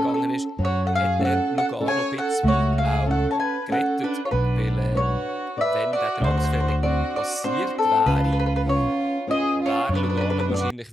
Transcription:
0.00 0.25 C#4 medium
0.00 0.46 C#4 soft
0.00 0.46 F#4 soft
0.00 0.46 A4 medium
0.09 0.13 A4 soft
0.14 0.20 A4 medium
0.58 1.39 F#2 loud
0.58 1.18 F#3 medium
0.63 0.84 F#4 medium
0.63 0.85 C#5 medium
0.84 0.91 A4 medium
0.84 0.92 F#5 medium
0.94 1.20 G#4 medium
0.94 1.21 F5 medium
1.19 1.68 C#4 soft
1.19 1.69 F#4 soft
1.19 1.69 A4 medium
1.25 1.52 A4 medium
1.25 1.52 F#5 medium
1.58 1.70 A4 medium
1.58 1.65 F#5 medium
1.80 2.30 C#4 soft
1.80 2.30 F#4 soft
1.80 2.30 A4 medium
1.87 2.14 C#5 medium
1.87 2.14 G#5 medium
2.18 2.44 A4 medium
2.18 2.44 F#5 medium
2.43 3.25 C#2 loud
2.43 3.03 A3 medium
2.43 2.75 F#4 medium
2.48 2.78 C#5 medium
2.78 3.07 G#4 medium
2.78 3.05 F5 medium
3.06 3.56 C#4 soft
3.06 3.56 F#4 soft
3.06 3.56 A4 medium
3.10 3.31 A4 medium
3.10 3.30 F#5 medium
3.31 3.38 C#5 soft
3.31 3.38 A5 medium
3.40 3.68 B4 medium
3.40 3.70 G#5 medium
3.69 4.19 C#4 soft
3.69 4.19 F#4 soft
3.69 4.20 A4 soft
3.69 4.00 A4 medium
3.69 4.15 F#5 medium
4.01 4.23 D4 medium
4.01 4.25 B4 medium
4.25 4.32 F4 soft
4.25 4.31 C#5 medium
4.31 5.15 B1 medium
4.31 4.93 B3 soft
4.31 4.92 D4 medium
4.31 4.91 B4 medium
4.94 5.46 D4 medium
4.94 5.45 B4 soft
4.94 5.46 C#5 soft
4.94 5.55 C#5 medium
4.99 5.56 F#4 medium
5.57 6.08 B4 soft
5.57 6.08 D5 medium
5.61 5.91 B4 medium
5.61 5.90 E5 medium
5.93 6.21 F#4 medium
5.93 6.20 D5 medium
6.20 7.02 D2 medium
6.20 6.81 D3 medium
6.20 6.80 F#4 medium
6.24 6.29 C5 medium
6.31 6.36 C5 medium
6.37 6.43 C5 medium
6.44 6.51 C5 medium
6.52 6.59 C5 medium
6.60 6.67 C5 medium
6.68 6.75 C5 medium
6.83 7.32 C4 soft
6.83 7.32 D4 soft
6.83 7.33 F#4 medium
6.83 7.14 F#4 medium
6.83 7.13 D5 medium
7.16 7.44 F#4 medium
7.16 7.43 D5 medium
7.44 7.94 C4 soft
7.44 7.94 D4 soft
7.44 7.94 F#4 soft
7.44 7.75 F#4 medium
7.44 7.77 C5 medium
7.78 8.05 C4 medium
7.78 8.05 A4 medium
8.06 8.86 C#2 medium
8.06 8.66 C#3 soft
8.06 8.63 F4 medium
8.06 8.14 B4 medium
8.16 8.22 B4 medium
8.24 8.30 B4 medium
8.32 8.38 B4 medium
8.39 8.45 B4 medium
8.46 8.52 B4 medium
8.56 8.61 B4 medium
8.66 9.16 B3 soft
8.66 9.16 C#4 soft
8.66 9.16 F4 medium
8.66 9.30 C#5 medium
8.72 9.27 F4 medium
9.27 9.77 B3 soft
9.27 9.78 C#4 soft
9.27 9.78 F4 medium
9.27 9.59 G#4 medium
9.27 9.60 D#5 medium
9.62 9.89 F4 medium
9.62 9.94 C#5 medium
9.89 10.70 F#2 medium
9.89 10.50 F#3 soft
9.94 10.50 D4 medium
9.94 10.01 B4 medium
10.03 10.08 B4 medium
10.10 10.16 B4 medium
10.17 10.20 B4 medium
10.17 10.29 B4 medium
10.30 10.37 B4 medium
10.39 10.45 B4 medium
10.49 10.70 B3 soft
10.49 10.70 D4 soft
10.49 10.70 F#4 medium
10.54 10.70 D5 medium
10.59 10.70 F#4 medium

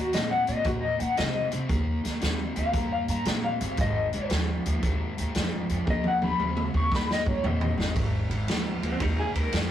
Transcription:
0.00 0.11 D#2 medium
0.00 0.11 D#3 medium
0.00 0.11 A#3 medium
0.00 0.13 F#4 medium
0.13 0.44 A#2 medium
0.13 0.44 D#3 medium
0.13 0.44 C4 loud
0.13 0.30 D#5 medium
0.13 snare loud
0.13 closed hi-hat medium
0.31 0.47 F#5 medium
0.47 0.63 A#2 medium
0.47 0.62 D#3 medium
0.47 0.63 C4 medium
0.47 0.65 D#5 medium
0.47 closed hi-hat medium
0.64 0.96 A#2 medium
0.64 0.96 D#3 medium
0.64 0.96 A#3 medium
0.64 0.82 F#4 medium
0.64 kick loud
0.64 closed hi-hat medium
0.81 1.00 D#5 medium
0.98 1.16 A#2 medium
0.98 1.15 D#3 medium
0.98 1.15 A#3 medium
0.98 1.16 F#5 medium
0.98 closed hi-hat medium
1.16 1.49 C3 medium
1.16 1.48 D#3 medium
1.16 1.48 C4 medium
1.16 1.51 D#5 medium
1.16 snare loud
1.16 closed hi-hat medium
1.51 1.68 C3 medium
1.51 1.67 D#3 medium
1.51 1.67 C4 medium
1.51 closed hi-hat medium
1.68 2.00 D#2 medium
1.68 2.00 D#3 medium
1.68 2.00 A#3 medium
1.68 kick loud
1.68 closed hi-hat medium
2.04 2.20 D#2 medium
2.04 2.19 D#3 medium
2.04 2.20 A#3 medium
2.04 snare soft
2.04 closed hi-hat medium
2.21 2.53 D#2 medium
2.21 2.52 D#3 medium
2.21 2.53 C4 loud
2.21 snare loud
2.21 closed hi-hat medium
2.56 2.72 D#2 medium
2.56 2.72 D#3 medium
2.56 2.72 C4 medium
2.56 2.91 F5 medium
2.56 closed hi-hat medium
2.73 3.04 G2 medium
2.73 3.05 D#3 medium
2.73 3.05 A#3 medium
2.73 kick loud
2.73 closed hi-hat medium
2.93 3.09 F5 medium
3.08 3.24 G2 medium
3.08 3.24 D#3 medium
3.08 3.24 A#3 loud
3.08 3.43 A#5 medium
3.08 closed hi-hat medium
3.25 3.56 A#2 medium
3.25 3.57 D#3 medium
3.25 3.57 C4 medium
3.25 snare loud
3.25 closed hi-hat medium
3.45 3.78 F5 medium
3.61 3.76 G1 medium
3.61 3.76 D#3 medium
3.61 3.76 C4 medium
3.61 closed hi-hat medium
3.77 4.09 G#1 medium
3.77 4.09 G#2 medium
3.77 4.10 D#3 medium
3.77 4.30 D#5 medium
3.77 kick loud
3.77 closed hi-hat medium
4.13 4.29 G#1 medium
4.13 4.29 G#2 medium
4.13 4.29 D#3 medium
4.13 closed hi-hat medium
4.30 4.61 D#2 medium
4.30 4.62 G#2 medium
4.30 4.62 F3 medium
4.30 snare loud
4.30 closed hi-hat medium
4.66 4.81 D#2 medium
4.66 4.81 G#2 medium
4.66 4.81 F3 medium
4.66 closed hi-hat medium
4.82 5.14 D#2 medium
4.82 5.14 G#2 medium
4.82 5.14 D#3 medium
4.82 kick loud
4.82 closed hi-hat medium
5.17 5.34 D#2 medium
5.17 5.33 G#2 medium
5.17 5.33 D#3 medium
5.17 closed hi-hat medium
5.35 5.66 F2 medium
5.35 5.66 G#2 medium
5.35 5.66 F3 medium
5.35 snare loud
5.35 closed hi-hat medium
5.69 5.85 F2 medium
5.69 5.85 G#2 medium
5.69 5.85 F3 medium
5.69 closed hi-hat medium
5.87 6.18 D#2 medium
5.87 6.18 D#3 medium
5.87 6.19 A#3 medium
5.87 6.05 D#5 medium
5.87 kick loud
5.87 high tom medium
6.04 6.23 F#5 medium
6.04 high tom medium
6.22 6.37 D#2 medium
6.22 6.38 D#3 medium
6.22 6.38 A#3 medium
6.22 6.73 B5 medium
6.22 high tom medium
6.39 6.70 D#2 medium
6.39 6.70 D#3 medium
6.39 6.71 C4 medium
6.39 mid tom medium
6.57 mid tom medium
6.74 6.89 D#2 medium
6.74 6.89 D#3 medium
6.74 6.90 C4 medium
6.74 6.92 C#6 medium
6.74 kick medium
6.91 7.22 G2 medium
6.91 7.22 D#3 medium
6.91 7.23 A#3 medium
6.91 kick loud
6.91 snare medium
6.96 7.10 B5 medium
7.11 7.28 D#5 medium
7.11 snare medium
7.26 7.41 G2 medium
7.26 7.42 D#3 medium
7.26 7.42 A#3 medium
7.26 7.46 C#5 medium
7.26 kick medium
7.43 7.74 A#2 medium
7.43 7.75 D#3 medium
7.43 7.75 C4 medium
7.43 7.96 D#5 medium
7.43 floor tom medium
7.61 floor tom medium
7.78 7.93 G1 loud
7.78 7.94 D#3 medium
7.78 7.94 C4 medium
7.78 snare medium
7.95 8.27 G#1 medium
7.95 8.27 G#2 medium
7.95 8.27 D#3 medium
7.95 kick loud
7.95 ride medium
8.30 8.45 G#1 medium
8.30 8.46 G#2 medium
8.30 8.46 D#3 medium
8.30 ride medium
8.47 8.79 D#2 medium
8.47 8.79 G#2 medium
8.47 8.79 F3 medium
8.47 snare loud
8.47 ride medium
8.82 8.98 D#2 medium
8.82 8.98 G#2 medium
8.82 8.98 F3 medium
8.82 9.02 C4 medium
8.82 ride medium
9.00 9.31 D#2 medium
9.00 9.31 G#2 medium
9.00 9.32 D#3 medium
9.00 9.18 D#4 medium
9.00 kick loud
9.00 ride medium
9.19 9.36 G#4 medium
9.34 9.50 D#2 medium
9.34 9.50 G#2 medium
9.34 9.50 D#3 medium
9.34 9.69 A#4 medium
9.34 ride medium
9.52 9.70 F2 medium
9.52 9.70 G#2 medium
9.52 9.70 F3 medium
9.52 snare loud
9.52 ride medium

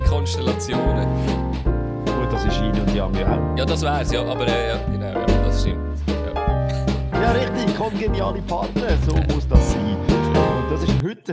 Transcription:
0.06 0.68 F2 medium
0.06 0.32 A#4 medium
0.06 brush sweep soft
0.06 kick soft
0.34 0.47 A4 medium
0.47 0.71 G#4 medium
0.47 snare medium
0.47 hi-hat pedal medium
0.71 1.23 C3 medium
0.71 1.24 F3 medium
0.71 1.24 A#3 medium
0.71 1.24 D#4 medium
0.71 1.23 G#4 medium
0.71 muted upright bass stroke soft
0.71 snare soft
0.86 1.62 C2 medium
0.86 brush sweep soft
0.86 kick soft
1.26 1.50 C3 medium
1.26 1.50 F3 soft
1.26 1.50 A#3 medium
1.26 1.50 C4 medium
1.26 snare medium
1.26 hi-hat pedal medium
1.53 snare soft
1.65 2.42 A#1 medium
1.65 2.78 D3 medium
1.65 2.78 G3 medium
1.65 2.07 C4 soft
1.65 2.07 F4 medium
1.65 brush sweep soft
1.65 kick soft
2.06 2.33 C4 medium
2.06 2.33 F4 medium
2.06 2.33 G#4 medium
2.06 2.32 C5 medium
2.06 snare medium
2.06 hi-hat pedal medium
2.35 2.48 G4 medium
2.35 2.47 G5 medium
2.46 3.23 F1 medium
2.46 3.10 F4 medium
2.46 3.10 C5 soft
2.46 3.10 D5 medium
2.46 3.10 F5 medium
2.46 brush sweep soft
2.46 kick soft
2.73 snare soft
2.87 snare medium
2.87 hi-hat pedal soft
3.13 3.51 D#4 medium
3.13 3.51 G4 medium
3.13 3.51 A#4 medium
3.13 3.51 D#5 medium
3.13 snare soft
3.27 4.03 D#2 medium
3.27 4.39 D3 medium
3.27 4.39 G3 soft
3.27 4.39 C4 soft
3.27 4.39 F4 medium
3.27 brush sweep soft
3.27 kick soft
3.67 snare soft
3.67 hi-hat pedal medium
3.93 snare soft
4.07 4.83 A#1 medium
4.07 4.34 D4 medium
4.07 4.34 G4 soft
4.07 4.34 A#4 soft
4.07 4.34 D5 medium
4.07 brush sweep soft
4.07 kick soft
4.35 4.48 G#4 medium
4.35 4.48 G#5 medium
4.47 5.11 G4 medium
4.47 5.11 D5 medium
4.47 4.86 D#5 medium
4.47 5.11 G5 medium
4.47 snare medium
4.47 hi-hat pedal medium
4.74 snare soft
4.87 5.25 G1 medium
4.87 brush sweep soft
4.87 kick soft
5.15 5.28 F4 medium
5.15 5.52 B4 medium
5.15 5.52 D5 medium
5.15 5.52 F5 medium
5.27 5.65 F#1 medium
5.27 5.88 G#3 medium
5.27 5.89 B3 soft
5.27 5.89 D4 medium
5.27 5.89 F4 medium
5.27 snare soft
5.27 hi-hat pedal medium
5.67 6.29 D2 medium
5.67 brush sweep soft
5.67 kick soft
6.07 6.34 D4 soft
6.07 6.34 G#4 soft
6.07 6.34 B4 soft
6.07 6.34 D5 soft
6.07 snare medium
6.07 hi-hat pedal soft
6.33 6.46 D2 medium
6.33 6.49 D5 medium
6.33 6.49 F5 medium
6.33 6.48 G#5 medium
6.37 6.49 G#4 medium
6.47 7.10 C2 medium
6.47 7.11 G4 medium
6.47 7.11 D5 medium
6.47 7.11 D#5 medium
6.47 7.11 G5 medium
6.47 brush sweep soft
6.47 kick soft
6.87 snare medium
6.87 hi-hat pedal medium
7.12 7.26 A#1 medium
7.12 7.50 F3 medium
7.12 7.50 A#3 medium
7.12 7.51 D#4 medium
7.12 7.52 F4 medium
7.12 7.51 G4 medium
7.12 7.52 F5 medium
7.12 snare soft
7.27 8.04 G1 medium
7.27 brush sweep soft
7.27 kick soft
7.53 7.66 F3 medium
7.53 7.66 A#3 soft
7.53 7.67 D#4 medium
7.53 7.67 G4 medium
7.67 snare medium
7.67 hi-hat pedal soft
7.94 snare soft
8.07 8.84 G1 medium
8.07 8.31 F3 soft
8.07 8.31 A#3 soft
8.07 8.31 D#4 soft
8.07 8.32 G4 medium
8.07 brush sweep soft
8.07 kick soft
8.48 hi-hat pedal medium
8.62 snare soft
8.76 snare medium
8.88 9.64 C2 medium
8.88 snare soft
9.02 floor tom soft
9.16 floor tom medium
9.29 snare soft
9.29 hi-hat pedal medium
9.54 10.05 C3 medium
9.54 10.05 F3 medium
9.54 10.05 A#3 medium
9.54 10.06 D4 medium
9.54 kick medium
9.54 crash medium
9.68 10.07 F2 medium
9.68 brush sweep medium
9.68 kick soft
9.68 snare soft
10.08 10.47 D#2 loud
10.08 10.33 A#3 medium
10.08 10.35 F4 medium
10.08 10.35 G4 medium
10.08 10.35 A#4 medium
10.08 kick soft
10.08 snare medium
10.08 hi-hat pedal medium
10.34 10.47 C3 medium
10.34 10.47 F3 medium
10.34 10.47 A#3 medium
10.34 10.86 C4 medium
10.34 10.48 D#4 medium
10.34 10.86 G4 medium
10.34 10.86 G#4 medium
10.34 10.85 C5 medium
10.34 snare medium
10.34 ride medium
10.48 10.87 D2 medium
10.48 brush sweep soft
10.88 11.00 C2 medium
10.88 kick soft
10.88 snare medium
10.88 hi-hat pedal medium

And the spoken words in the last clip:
Konstellationen. Gut, das ist Yin und Yang ja auch. Ja, das wär's, ja. Aber, äh, ja, genau, ja, das stimmt. Ja. ja, richtig. Kongeniale Partner. So ja. muss das sein. Schön. Und das ist heute